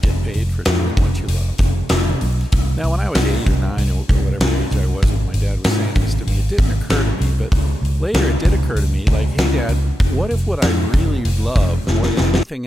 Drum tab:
HH |o-o-o-o-o-o-o-o-|o-o-o-o-o-o-o-o-|o-o-o-o-o-o-o-o-|o-o-o-o-o-o-o-o-|
SD |----o-------o---|----o-------o---|----o-------o---|----o-------o---|
BD |o-----o---o-----|o-----o---o-----|o-----o---o-----|o-----o---o-----|

HH |o-o-o-o-o-o-----|
SD |----o-------oooo|
BD |o-----o---o-----|